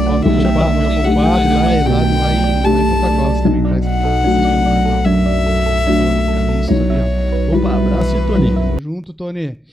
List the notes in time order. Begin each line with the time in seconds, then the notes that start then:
Already playing: B1 F#2 A3 D4 F#4 D5
0.06 F#5
0.25 B1 A3 G4 E5
0.46 G5
0.65 A3
0.86 D5
1.05 A3 D4 G4 F#5
1.25 G5
1.45 A3 G5
1.66 D5
1.85 B2 A3 G4 G5
2.05 G5
2.24 A3 D5
2.44 D5
2.64 A3 D4 G4 A5
3.04 A3 D5
3.25 D5
3.44 B1 F#3 D4
3.65 D5
3.84 F#3 F#5
4.05 A4
4.24 F#3 A3 D4 F#4
4.45 D5
4.64 F#3 D5
4.86 A4
5.05 F#2 F#3 D4 E5
5.26 D5
5.46 F#3 A4
5.66 A4
5.87 F#3 A3 D4 F#4
6.28 F#3 A4
6.49 A4
6.69 B1 F#3 E4 C#5
6.90 E5
7.12 F#3
7.32 B4
7.52 G3 E4 F#4 B4
7.73 E5
7.94 E3 E5
8.15 B4
8.35 F#2 F#3 E4
8.56 E5